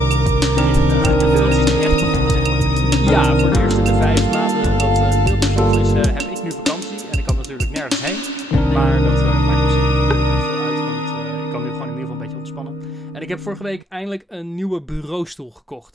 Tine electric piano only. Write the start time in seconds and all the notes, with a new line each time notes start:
Already playing: D#3 C4 D4 A#4
0.57 D#3 C4 D4 A#4
1.02 D#3 C4 D4
1.06 A#4
3.06 D#3 C4 D4 A#4
3.52 G3 A#3 F4
3.57 A4
5.56 G3 A#3 F4 A4
8.51 D#3 C4
8.55 D4 A#4